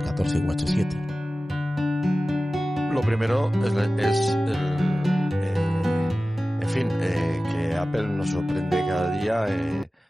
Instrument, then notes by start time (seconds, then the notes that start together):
nylon-string guitar
Already playing: D3
0.24 D4
0.67 F#3
1.09 D4
1.50 D3
1.77 D4
2.03 F#3
2.29 D4
2.53 F#4
2.76 D4
3.02 A2
3.27 C#4
3.53 G3
3.78 C#4
4.03 G4
4.28 C#4
4.54 D3
4.78 F#3
5.04 F#3 D4
5.31 G2
5.55 E3
5.83 E3 B3
6.10 A2
6.38 C#4
6.64 E3
6.90 C#4
7.16 E4
7.45 C#4
7.71 D3
7.97 D4
8.22 F#3
8.49 D4
8.72 F#4
8.98 D4
9.21 A2
9.47 C#4
9.71 G3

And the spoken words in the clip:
14 y WatchOS 7? Lo primero es, es el, eh, en fin, eh, que Apple nos sorprende cada día eh,